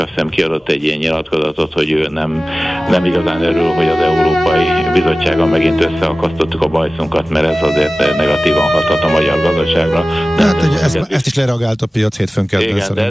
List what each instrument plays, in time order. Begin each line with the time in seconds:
1.78 cello E2
2.31 kamancheh C#4
3.14 kamancheh D#4
3.39 kamancheh E4
3.60 kamancheh F#4
5.14 kamancheh E4
7.49 kamancheh E5
8.04 kamancheh D#5
8.13 kamancheh E5
8.19 kamancheh D#5
8.23 cello E2
9.08 kamancheh C#5
9.60 kamancheh B4
9.92 kamancheh G#4
10.88 kamancheh E4